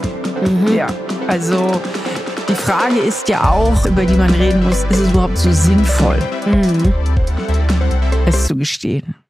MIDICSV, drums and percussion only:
0, 0, Header, 1, 2, 480
1, 0, Start_track
1, 0, Tempo, 425532
1, 42, Time_signature, 4, 2, 24, 8
1, 9577, End_track
2, 0, Start_track
2, 0, Title_t, "Drums"
2, 41, Note_on_c, 9, 36, 98
2, 42, Note_on_c, 9, 38, 68
2, 42, Note_on_c, 9, 42, 78
2, 154, Note_off_c, 9, 36, 0
2, 155, Note_off_c, 9, 38, 0
2, 155, Note_off_c, 9, 42, 0
2, 281, Note_on_c, 9, 38, 78
2, 281, Note_on_c, 9, 42, 65
2, 394, Note_off_c, 9, 38, 0
2, 394, Note_off_c, 9, 42, 0
2, 521, Note_on_c, 9, 36, 98
2, 521, Note_on_c, 9, 38, 74
2, 521, Note_on_c, 9, 42, 79
2, 634, Note_off_c, 9, 36, 0
2, 634, Note_off_c, 9, 38, 0
2, 634, Note_off_c, 9, 42, 0
2, 762, Note_on_c, 9, 38, 80
2, 762, Note_on_c, 9, 42, 64
2, 875, Note_off_c, 9, 38, 0
2, 875, Note_off_c, 9, 42, 0
2, 1001, Note_on_c, 9, 36, 98
2, 1002, Note_on_c, 9, 38, 85
2, 1002, Note_on_c, 9, 42, 81
2, 1114, Note_off_c, 9, 36, 0
2, 1115, Note_off_c, 9, 38, 0
2, 1115, Note_off_c, 9, 42, 0
2, 1241, Note_on_c, 9, 38, 85
2, 1241, Note_on_c, 9, 42, 66
2, 1354, Note_off_c, 9, 38, 0
2, 1354, Note_off_c, 9, 42, 0
2, 1481, Note_on_c, 9, 36, 92
2, 1482, Note_on_c, 9, 38, 83
2, 1482, Note_on_c, 9, 42, 82
2, 1594, Note_off_c, 9, 36, 0
2, 1594, Note_off_c, 9, 38, 0
2, 1594, Note_off_c, 9, 42, 0
2, 1722, Note_on_c, 9, 38, 95
2, 1722, Note_on_c, 9, 42, 51
2, 1783, Note_off_c, 9, 42, 0
2, 1783, Note_on_c, 9, 42, 70
2, 1835, Note_off_c, 9, 38, 0
2, 1845, Note_off_c, 9, 42, 0
2, 1845, Note_on_c, 9, 42, 49
2, 1903, Note_off_c, 9, 42, 0
2, 1903, Note_on_c, 9, 42, 66
2, 1961, Note_off_c, 9, 42, 0
2, 1961, Note_on_c, 9, 36, 103
2, 1961, Note_on_c, 9, 38, 90
2, 1961, Note_on_c, 9, 42, 72
2, 2074, Note_off_c, 9, 36, 0
2, 2074, Note_off_c, 9, 38, 0
2, 2074, Note_off_c, 9, 42, 0
2, 2084, Note_on_c, 9, 38, 84
2, 2197, Note_off_c, 9, 38, 0
2, 2201, Note_on_c, 9, 38, 91
2, 2201, Note_on_c, 9, 42, 69
2, 2313, Note_off_c, 9, 38, 0
2, 2313, Note_off_c, 9, 42, 0
2, 2324, Note_on_c, 9, 38, 84
2, 2437, Note_off_c, 9, 38, 0
2, 2440, Note_on_c, 9, 38, 88
2, 2440, Note_on_c, 9, 42, 79
2, 2441, Note_on_c, 9, 36, 93
2, 2553, Note_off_c, 9, 38, 0
2, 2553, Note_off_c, 9, 42, 0
2, 2554, Note_off_c, 9, 36, 0
2, 2565, Note_on_c, 9, 38, 83
2, 2677, Note_off_c, 9, 38, 0
2, 2680, Note_on_c, 9, 38, 103
2, 2680, Note_on_c, 9, 42, 62
2, 2793, Note_off_c, 9, 38, 0
2, 2793, Note_off_c, 9, 42, 0
2, 2804, Note_on_c, 9, 38, 94
2, 2917, Note_off_c, 9, 38, 0
2, 2921, Note_on_c, 9, 36, 98
2, 2921, Note_on_c, 9, 38, 103
2, 2921, Note_on_c, 9, 42, 79
2, 3033, Note_off_c, 9, 38, 0
2, 3033, Note_off_c, 9, 42, 0
2, 3034, Note_off_c, 9, 36, 0
2, 3044, Note_on_c, 9, 38, 92
2, 3157, Note_off_c, 9, 38, 0
2, 3161, Note_on_c, 9, 38, 104
2, 3161, Note_on_c, 9, 42, 67
2, 3274, Note_off_c, 9, 38, 0
2, 3274, Note_off_c, 9, 42, 0
2, 3285, Note_on_c, 9, 38, 94
2, 3397, Note_off_c, 9, 38, 0
2, 3401, Note_on_c, 9, 38, 56
2, 3514, Note_off_c, 9, 38, 0
2, 3525, Note_on_c, 9, 38, 64
2, 3638, Note_off_c, 9, 38, 0
2, 3765, Note_on_c, 9, 38, 85
2, 3878, Note_off_c, 9, 38, 0
2, 3882, Note_on_c, 9, 36, 127
2, 3882, Note_on_c, 9, 42, 82
2, 3882, Note_on_c, 9, 49, 99
2, 3994, Note_off_c, 9, 36, 0
2, 3995, Note_off_c, 9, 42, 0
2, 3995, Note_off_c, 9, 49, 0
2, 4121, Note_on_c, 9, 42, 70
2, 4234, Note_off_c, 9, 42, 0
2, 4245, Note_on_c, 9, 36, 107
2, 4358, Note_off_c, 9, 36, 0
2, 4361, Note_on_c, 9, 42, 81
2, 4474, Note_off_c, 9, 42, 0
2, 4485, Note_on_c, 9, 38, 37
2, 4598, Note_off_c, 9, 38, 0
2, 4601, Note_on_c, 9, 42, 52
2, 4663, Note_off_c, 9, 42, 0
2, 4663, Note_on_c, 9, 42, 68
2, 4776, Note_off_c, 9, 42, 0
2, 4842, Note_on_c, 9, 38, 116
2, 4842, Note_on_c, 9, 42, 84
2, 4955, Note_off_c, 9, 38, 0
2, 4955, Note_off_c, 9, 42, 0
2, 5082, Note_on_c, 9, 42, 70
2, 5194, Note_off_c, 9, 42, 0
2, 5322, Note_on_c, 9, 37, 80
2, 5322, Note_on_c, 9, 42, 75
2, 5434, Note_off_c, 9, 37, 0
2, 5434, Note_off_c, 9, 42, 0
2, 5562, Note_on_c, 9, 37, 83
2, 5562, Note_on_c, 9, 46, 97
2, 5624, Note_on_c, 9, 42, 71
2, 5675, Note_off_c, 9, 37, 0
2, 5675, Note_off_c, 9, 46, 0
2, 5685, Note_off_c, 9, 42, 0
2, 5685, Note_on_c, 9, 42, 54
2, 5743, Note_off_c, 9, 42, 0
2, 5743, Note_on_c, 9, 42, 68
2, 5801, Note_off_c, 9, 42, 0
2, 5801, Note_on_c, 9, 42, 83
2, 5802, Note_on_c, 9, 36, 123
2, 5914, Note_off_c, 9, 36, 0
2, 5914, Note_off_c, 9, 42, 0
2, 6042, Note_on_c, 9, 42, 68
2, 6154, Note_off_c, 9, 42, 0
2, 6165, Note_on_c, 9, 37, 58
2, 6278, Note_off_c, 9, 37, 0
2, 6282, Note_on_c, 9, 42, 79
2, 6395, Note_off_c, 9, 42, 0
2, 6406, Note_on_c, 9, 38, 40
2, 6518, Note_off_c, 9, 38, 0
2, 6522, Note_on_c, 9, 42, 51
2, 6584, Note_off_c, 9, 42, 0
2, 6584, Note_on_c, 9, 42, 69
2, 6697, Note_off_c, 9, 42, 0
2, 6762, Note_on_c, 9, 38, 127
2, 6762, Note_on_c, 9, 42, 82
2, 6875, Note_off_c, 9, 38, 0
2, 6875, Note_off_c, 9, 42, 0
2, 6886, Note_on_c, 9, 37, 72
2, 6999, Note_off_c, 9, 37, 0
2, 7002, Note_on_c, 9, 42, 65
2, 7115, Note_off_c, 9, 42, 0
2, 7242, Note_on_c, 9, 42, 80
2, 7354, Note_off_c, 9, 42, 0
2, 7365, Note_on_c, 9, 36, 62
2, 7365, Note_on_c, 9, 37, 78
2, 7478, Note_off_c, 9, 36, 0
2, 7478, Note_off_c, 9, 37, 0
2, 7482, Note_on_c, 9, 46, 101
2, 7544, Note_on_c, 9, 42, 74
2, 7595, Note_off_c, 9, 46, 0
2, 7606, Note_off_c, 9, 42, 0
2, 7606, Note_on_c, 9, 42, 52
2, 7664, Note_off_c, 9, 42, 0
2, 7664, Note_on_c, 9, 42, 72
2, 7722, Note_off_c, 9, 42, 0
2, 7722, Note_on_c, 9, 36, 127
2, 7722, Note_on_c, 9, 42, 79
2, 7835, Note_off_c, 9, 36, 0
2, 7835, Note_off_c, 9, 42, 0
2, 7962, Note_on_c, 9, 42, 66
2, 8075, Note_off_c, 9, 42, 0
2, 8085, Note_on_c, 9, 36, 108
2, 8198, Note_off_c, 9, 36, 0
2, 8203, Note_on_c, 9, 42, 79
2, 8315, Note_off_c, 9, 42, 0
2, 8326, Note_on_c, 9, 38, 40
2, 8439, Note_off_c, 9, 38, 0
2, 8442, Note_on_c, 9, 42, 52
2, 8504, Note_off_c, 9, 42, 0
2, 8504, Note_on_c, 9, 42, 67
2, 8617, Note_off_c, 9, 42, 0
2, 8682, Note_on_c, 9, 38, 125
2, 8682, Note_on_c, 9, 42, 88
2, 8795, Note_off_c, 9, 38, 0
2, 8795, Note_off_c, 9, 42, 0
2, 8922, Note_on_c, 9, 42, 68
2, 9035, Note_off_c, 9, 42, 0
2, 9162, Note_on_c, 9, 37, 75
2, 9162, Note_on_c, 9, 42, 78
2, 9275, Note_off_c, 9, 37, 0
2, 9275, Note_off_c, 9, 42, 0
2, 9402, Note_on_c, 9, 37, 84
2, 9402, Note_on_c, 9, 46, 96
2, 9464, Note_on_c, 9, 42, 69
2, 9515, Note_off_c, 9, 37, 0
2, 9515, Note_off_c, 9, 46, 0
2, 9526, Note_off_c, 9, 42, 0
2, 9526, Note_on_c, 9, 42, 51
2, 9577, Note_off_c, 9, 42, 0
2, 9577, End_track
0, 0, End_of_file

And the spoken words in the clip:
Mhm. Ja, also die Frage ist ja auch, über die man reden muss, ist es überhaupt so sinnvoll, mhm. es zu gestehen?